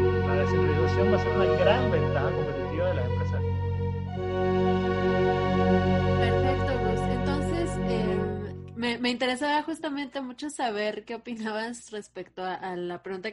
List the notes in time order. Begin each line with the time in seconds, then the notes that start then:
Already playing: F#1 F#2 F#4 A#4
1.25 D#5
1.96 C#5
2.65 B4
3.41 A#4
4.15 F#1 F#2 F#4 A#4 C#5 F#5